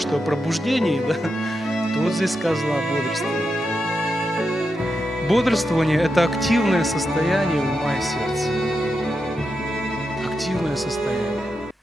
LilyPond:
<<
  \new Staff \with { instrumentName = "Violin" } { \time 6/8 \key a \major \tempo 4. = 52 r4 ces''8 r4 cis''8 | r4 cis''8 r4 cis''8 | r4 d''8 r4 e''8 | fis''2. |
e''4. d''4. | }
  \new Staff \with { instrumentName = "Violin" } { \time 6/8 \key a \major ces''4. cis''8 e''8 d''8 | cis''2. | b'4. a'4.~ | a'4. b'4. |
a'4. b'4. | }
  \new Staff \with { instrumentName = "Cello" } { \time 6/8 \key a \major cis'4 ces'8 a4. | e'4 gis'8 a'4 fis'8 | e'4 d'8 cis'4. | d'4 e'8 fis'4 d'8 |
e'4 fis'8 gis'4 e'8 | }
  \new Staff \with { instrumentName = "Grand piano" } { \clef bass \time 6/8 \key a \major aes,16 aes16 ces'16 aes16 ces'16 f'16 a,16 a16 cis'16 a16 cis'16 fis'16 | a,16 e16 cis'16 e16 cis'16 e'16 a,16 e16 cis'16 e16 cis'16 e'16 | b,,16 b,16 b16 b,16 b16 d'16 cis,16 cis16 a16 cis16 a16 e'16 | d,16 a,16 a16 a,16 a16 fis'16 d,16 a,16 a16 a,16 a16 fis'16 |
cis,16 cis16 a16 cis16 a16 e'16 b,,16 b,16 gis16 b,16 gis16 d'16 | }
  \new Staff \with { instrumentName = "Viola" } { \clef bass \time 6/8 \key a \major r4 f8 r4 fis8 | r4 a8 r4 a8 | r4 gis8 r4 a8 | a2.~ |
a4. gis4. | }
>>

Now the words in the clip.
что о пробуждении, да, то вот здесь сказано о бодрствовании. Бодрствование– это активное состояние ума и сердца. Активное состояние